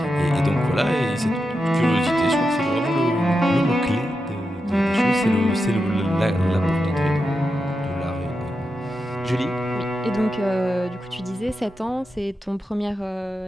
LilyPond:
\new Staff \with { instrumentName = "Cello" } { \clef bass \time 6/8 \key b \minor \tempo 4. = 73 d8 cis8 b,8 b8. a16 b8 | e8 b8 e'8 d'8 cis'8 e'8 | eis8 cis'8 b8 r4. | g8 b8 a8 g8 fis8 e8 |
fis,8 e8 d8 cis4. | b,2.~ | b,2. | }